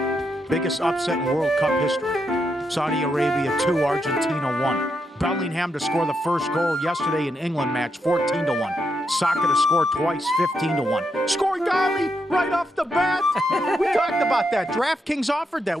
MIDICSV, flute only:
0, 0, Header, 1, 2, 480
1, 0, Start_track
1, 0, Key_signature, -1, "minor"
1, 0, Tempo, 295567
1, 1293, Time_signature, 4, 2, 24, 8
1, 24012, End_track
2, 0, Start_track
2, 0, Title_t, "Flute"
2, 0, Program_c, 0, 73
2, 0, Note_on_c, 0, 67, 82
2, 743, Note_off_c, 0, 67, 0
2, 1302, Note_on_c, 0, 65, 91
2, 1745, Note_off_c, 0, 65, 0
2, 1782, Note_on_c, 0, 69, 86
2, 1879, Note_off_c, 0, 69, 0
2, 2036, Note_on_c, 0, 72, 96
2, 2133, Note_off_c, 0, 72, 0
2, 2272, Note_on_c, 0, 74, 105
2, 2733, Note_on_c, 0, 72, 98
2, 2757, Note_off_c, 0, 74, 0
2, 3215, Note_off_c, 0, 72, 0
2, 3253, Note_on_c, 0, 69, 108
2, 3487, Note_on_c, 0, 67, 95
2, 3512, Note_off_c, 0, 69, 0
2, 3709, Note_on_c, 0, 65, 81
2, 3733, Note_off_c, 0, 67, 0
2, 4664, Note_off_c, 0, 65, 0
2, 5132, Note_on_c, 0, 65, 104
2, 5581, Note_off_c, 0, 65, 0
2, 5629, Note_on_c, 0, 69, 101
2, 5838, Note_on_c, 0, 72, 107
2, 5863, Note_off_c, 0, 69, 0
2, 6058, Note_off_c, 0, 72, 0
2, 6068, Note_on_c, 0, 74, 101
2, 6304, Note_off_c, 0, 74, 0
2, 6315, Note_on_c, 0, 67, 95
2, 6529, Note_off_c, 0, 67, 0
2, 6539, Note_on_c, 0, 69, 102
2, 6768, Note_on_c, 0, 64, 88
2, 6793, Note_off_c, 0, 69, 0
2, 7011, Note_on_c, 0, 62, 95
2, 7035, Note_off_c, 0, 64, 0
2, 8471, Note_off_c, 0, 62, 0
2, 9454, Note_on_c, 0, 79, 85
2, 9677, Note_on_c, 0, 81, 82
2, 9701, Note_off_c, 0, 79, 0
2, 10158, Note_on_c, 0, 84, 80
2, 10183, Note_off_c, 0, 81, 0
2, 10631, Note_on_c, 0, 89, 83
2, 10655, Note_off_c, 0, 84, 0
2, 11133, Note_on_c, 0, 84, 77
2, 11157, Note_off_c, 0, 89, 0
2, 11350, Note_on_c, 0, 86, 92
2, 11375, Note_off_c, 0, 84, 0
2, 11591, Note_off_c, 0, 86, 0
2, 13045, Note_on_c, 0, 72, 91
2, 13530, Note_on_c, 0, 74, 87
2, 13554, Note_off_c, 0, 72, 0
2, 14035, Note_on_c, 0, 79, 82
2, 14060, Note_off_c, 0, 74, 0
2, 14486, Note_off_c, 0, 79, 0
2, 14501, Note_on_c, 0, 81, 86
2, 14746, Note_on_c, 0, 84, 102
2, 14771, Note_off_c, 0, 81, 0
2, 14956, Note_off_c, 0, 84, 0
2, 14965, Note_on_c, 0, 89, 88
2, 15234, Note_on_c, 0, 86, 100
2, 15258, Note_off_c, 0, 89, 0
2, 16151, Note_off_c, 0, 86, 0
2, 16644, Note_on_c, 0, 84, 108
2, 17110, Note_off_c, 0, 84, 0
2, 17118, Note_on_c, 0, 79, 88
2, 17356, Note_on_c, 0, 77, 95
2, 17380, Note_off_c, 0, 79, 0
2, 17590, Note_off_c, 0, 77, 0
2, 17600, Note_on_c, 0, 72, 83
2, 17839, Note_on_c, 0, 74, 92
2, 17863, Note_off_c, 0, 72, 0
2, 18075, Note_off_c, 0, 74, 0
2, 18088, Note_on_c, 0, 72, 83
2, 18320, Note_off_c, 0, 72, 0
2, 18333, Note_on_c, 0, 67, 72
2, 18562, Note_off_c, 0, 67, 0
2, 18793, Note_on_c, 0, 65, 82
2, 19020, Note_off_c, 0, 65, 0
2, 19030, Note_on_c, 0, 67, 109
2, 19969, Note_off_c, 0, 67, 0
2, 21420, Note_on_c, 0, 86, 90
2, 21650, Note_off_c, 0, 86, 0
2, 21660, Note_on_c, 0, 84, 101
2, 22153, Note_on_c, 0, 81, 85
2, 22177, Note_off_c, 0, 84, 0
2, 22384, Note_off_c, 0, 81, 0
2, 22394, Note_on_c, 0, 79, 99
2, 22638, Note_on_c, 0, 77, 92
2, 22662, Note_off_c, 0, 79, 0
2, 22875, Note_off_c, 0, 77, 0
2, 22901, Note_on_c, 0, 77, 99
2, 23825, Note_off_c, 0, 77, 0
2, 24012, End_track
0, 0, End_of_file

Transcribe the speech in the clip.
Biggest upset in World Cup history. Saudi Arabia 2, Argentina 1. Bellingham to score the first goal yesterday in England match, 14 to 1. Saka to score twice, 15 to 1. Scorigami right off the bat. we talked about that. DraftKings offered that.